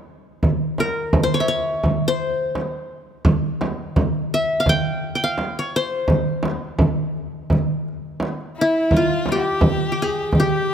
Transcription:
Already playing: C5
0.43 frame drum, darbuka dum
0.78 A#4, darbuka tek, frame drum
1.13 frame drum, darbuka dum
1.23 C5
1.34 C#5
1.40 E5
1.48 C#5, darbuka ka
1.83 frame drum, darbuka dum
2.08 C5
2.21 darbuka ka
2.55 darbuka tek, frame drum
3.25 frame drum, darbuka dum
3.61 darbuka tek, frame drum
3.96 frame drum, darbuka dum
4.34 E5
4.60 F5
4.66 G5, frame drum, darbuka dum
5.02 darbuka ka
5.15 G5
5.24 F5
5.38 darbuka tek, frame drum
5.59 C#5
5.76 C5
6.08 frame drum, darbuka dum
6.43 darbuka tek, frame drum
6.64 darbuka ka
6.79 frame drum, darbuka dum
6.99 darbuka ka
7.17 darbuka ka
7.50 frame drum, darbuka dum
7.88 darbuka ka
8.20 darbuka tek, frame drum
8.41 darbuka ka
8.57 E4, darbuka ka
8.61 E4
8.91 F4, frame drum, darbuka dum
8.96 F4
9.26 G4, darbuka tek, frame drum
9.32 G4
9.61 frame drum, darbuka dum
9.82 darbuka ka
9.92 G4
10.00 G#4, darbuka ka
10.33 G4, frame drum, darbuka dum
10.40 G4

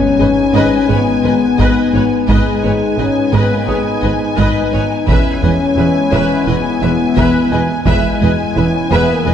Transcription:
Already playing: G#3 B3 C#4 D#4 B4 G#5, impact
0.19 G#1 G#2 C#4 G#4 B4 C#5 D#5
0.54 G#1 G#2 G#3 B4 D#5
0.89 G#1 G#2 B3 G#4 B4 C#5
1.23 G#1 G#2 D#4 B4 D#5
1.58 G#1 G#2 G#3 B4 D#5, taiko
1.93 G#1 G#2 D#4 B4 C#5
2.29 G#1 G#2 G#3 B3 D#4 B4 D#5 G#5, taiko
2.63 G#1 G#2 B3 B4 C#5
2.98 G#1 G#2 C#4 G#4 B4 D#5
3.33 G#1 G#2 G#3 B3 B4 D#5
3.52 A#3
3.68 G#1 G#2 G#3 G#4 B4 C#5 D#6
4.02 G#1 G#2 D#4 B4 D#5
4.37 G#1 G#2 G#3 D#4 B4 D#5, taiko
4.73 G#1 G#2 D#4 B4 C#5
5.07 E1 E2 E3 G#3 B3 C#4 E4 B4 E5 G#5, taiko
5.42 E1 E2 G#3 B4 D#5
5.77 E1 E2 E4 B4 E5
6.11 E1 E2 E3 C#4 B4 C#5 E5
6.47 E1 E2 B3 E4 B4 D#5
6.82 E1 E2 B3 B4 E5
7.16 E1 E2 E3 B4 E5, taiko
7.51 E1 E2 B3 E4 B4 D#5 G#5
7.86 E1 E2 E3 G#3 B3 E4 B4 E5 G#5, taiko
8.21 E1 E2 G#3 B4 D#5
8.56 E1 E2 C#4 E4 B4 E5
8.91 E1 E2 E3 B3 B4 E5
9.10 A#3
9.26 E1 E2 G#3 E4 B4 D#5

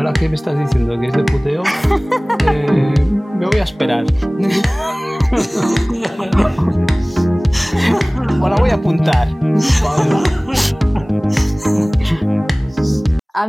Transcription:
Already playing: D#3 G3 A#3 D#4 G4
0.15 finger snap, kick
0.72 kick
1.14 G3 A#3 D#4 G4
1.28 finger snap, kick
1.83 G#3 C4 D#4 G#4, kick
2.40 G#3 C4 D#4 G#4, finger snap, kick
2.68 G#3 C4 D#4 G4
2.96 kick
3.52 finger snap, kick
3.80 G#3 C4 D#4 A#4
4.08 A#3 G4, kick
4.22 G3 A#3 D#4 G4
4.64 finger snap, kick
5.21 kick
5.62 G3 A#3 D#4 F4
5.77 finger snap, kick
6.05 finger snap
6.32 F1 F3 G#3 C4 D#4 F4 G#4, kick
6.61 F2
6.75 F2
6.88 F1 G#3 C4 D#4 F4, finger snap, kick
7.16 F2 G#3 C4 D#4 F4
7.45 F1, kick
7.73 F2
8.01 C2, finger snap, kick
8.28 D2 G#3 C4 D#4 F4
8.57 D#2 D#3 A#3 G4, kick
8.71 G3 A#3 D#4 G4
8.85 D#3
8.99 D#3
9.13 D#2, finger snap, kick
9.41 D#3
9.69 D#2, kick
9.97 D#3
10.11 G3 A#3 D#4 G4
10.25 F1, finger snap, kick
10.53 G1
10.81 G#1 G#3 C4 D#4 G#4, kick
11.09 G#2
11.24 G#2
11.37 G#1 G#3 C4 D#4 G#4, finger snap, kick
11.65 G#2 G#3 C4 D#4 G#4
11.93 G#1, kick
12.21 G#2
12.49 C2, finger snap, kick
12.77 D2 G#3 C4 D#4 G#4
13.05 D#2 A#3 G4, kick

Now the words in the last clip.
ahora que me estás diciendo que es de puteo, eh, me voy a esperar. o la voy a apuntar. A